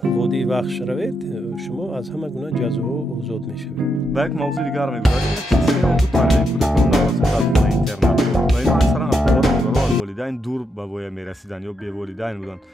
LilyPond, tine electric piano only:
<<
  \new Staff \with { instrumentName = "Tine electric piano" } { \time 4/4 \key g \dorian \tempo 4 = 96 r1 | r2. a''16 f''8. | r1 | r1 | }
  \new Staff \with { instrumentName = "Tine electric piano" } { \clef bass \time 4/4 \key g \dorian <d g c' f'>1 | <cis fis b e'>2 <cis fis b dis'>2 | r8. <c f bes d'>8. r16 <c f bes e'>8. r16 <c f bes d'>8. r16 <c f bes e'>16~ | <c f bes e'>8 r16 <c f bes f'>8. r16 <c f bes d'>8. r16 <c f bes c'>8. r16 <c f bes f'>16 | }
>>